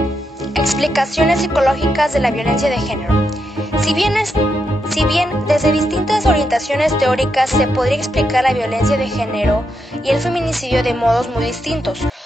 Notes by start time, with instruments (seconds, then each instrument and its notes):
0.39 cello section C#2, viola section E4, violin section G#4 C#5
0.54 double bass section C#2, cello section C#2, viola section E4, violin section G#4 C#5
0.71 cello section C#2, viola section E4, violin section G#4 C#5
0.86 double bass section C#2, cello section C#2, viola section E4, violin section G#4 C#5
1.18 double bass section C#2, cello section C#2, viola section E4, violin section G#4 C#5, taiko
1.34 cello section C#2, viola section E4, violin section G#4 C#5
1.50 double bass section C#2, cello section C#2, viola section E4, violin section G#4 C#5, harp E5 E6
1.65 cello section C#2, viola section E4, violin section G#4 C#5
1.81 double bass section C#2, cello section C#2, viola section E4, violin section G#4 C#5, taiko
2.13 double bass section C#2, cello section C#2, viola section E4, violin section G#4 C#5
2.29 cello section C#2, viola section E4, violin section G#4 C#5, taiko high
2.45 cello section C#2, double bass section C#2, viola section E4, violin section G#4 C#5, taiko mid
2.61 cello section C#2, viola section E4, violin section G#4 C#5, taiko high
2.76 cello section C#2, double bass section C#2, viola section E4, violin section G#4, harp B5, taiko low-mid
2.81 violin section C#5
2.93 cello section C#2, viola section E4, violin section G#4, taiko low
2.97 violin section C#5
3.08 double bass section G#1, cello section G#2, viola section D#4, violin section G#4 C5, taiko
3.56 cello section G#2, viola section D#4, violin section G#4 C5
3.72 double bass section G#1, cello section G#2, viola section D#4, violin section G#4 C5
3.87 cello section G#2, viola section D#4, violin section G#4 C5
4.03 double bass section G#1, cello section G#2, viola section D#4, violin section G#4 C5
4.34 double bass section G#1, cello section G#2, viola section D#4, violin section G#4 C5, taiko
4.51 cello section G#2, viola section D#4, violin section G#4 C5
4.67 double bass section G#1, cello section G#2, viola section D#4, violin section G#4 C5
4.84 cello section G#2, viola section D#4, violin section G#4 C5
4.99 double bass section G#1, cello section G#2, viola section D#4, violin section G#4 C5, harp C6, taiko
5.31 double bass section G#1, cello section G#2, viola section D#4, violin section G#4 C5
5.46 cello section G#2, viola section D#4, violin section G#4 C5
5.62 double bass section G#1, cello section G#2, viola section D#4, violin section G#4 C5, taiko
5.77 cello section G#2, viola section D#4, violin section G#4 C5
5.92 double bass section G#1, cello section G#2, viola section D#4, violin section G#4 C5
6.07 cello section G#2, viola section D#4, violin section G#4 C5
6.24 double bass section G#1, cello section G#2, viola section D#4, violin section G#4 C5, taiko
6.57 harp G#5
6.71 cello section G#2, viola section D#4, violin section G#4 C5
6.88 double bass section G#1, cello section G#2, viola section D#4, violin section G#4 C5
7.04 cello section G#2, viola section D#4, violin section G#4 C5
7.18 double bass section G#1, cello section G#2, violin section G#4 C5
7.22 viola section D#4
7.50 double bass section G#1, cello section G#2, viola section D#4, violin section G#4 C5, taiko
7.66 cello section G#2, viola section D#4, violin section G#4 C5
7.83 double bass section G#1, cello section G#2, viola section D#4, violin section G#4 C5
7.98 cello section G#2, viola section D#4, violin section G#4 C5
8.13 double bass section G#1, cello section G#2, viola section D#4, violin section G#4 C5, taiko
8.46 double bass section G#1, cello section G#2, viola section D#4, violin section G#4 C5
8.62 cello section G#2, viola section D#4, violin section G#4 C5
8.78 double bass section G#1, cello section G#2, viola section D#4, violin section G#4 C5, taiko
8.94 cello section G#2, viola section D#4, violin section G#4 C5
9.11 double bass section G#1, cello section G#2, viola section D#4, violin section G#4 C5
9.27 cello section G#2, viola section D#4, violin section G#4 C5
9.43 double bass section A#1, cello section A#2, viola section D4, violin section F4 A#4, taiko
9.91 cello section A#2, viola section D4, violin section F4 A#4
10.07 double bass section A#1, cello section A#2, viola section D4, violin section F4 A#4
10.23 cello section A#2, viola section D4, violin section F4 A#4
10.40 double bass section A#1, cello section A#2, viola section D4, violin section F4 A#4
10.71 double bass section A#1, cello section A#2, viola section D4, violin section F4 A#4, taiko
10.87 cello section A#2, viola section D4, violin section F4 A#4
11.02 double bass section A#1, cello section A#2, viola section D4, violin section F4 A#4
11.18 cello section A#2, viola section D4, violin section F4 A#4
11.34 double bass section A#1, cello section A#2, viola section D4, violin section F4 A#4, taiko
11.67 double bass section A#1, cello section A#2, viola section D4, violin section F4 A#4
11.83 cello section A#2, viola section D4, violin section F4 A#4
11.99 double bass section A#1, cello section A#2, viola section D4, violin section F4 A#4, taiko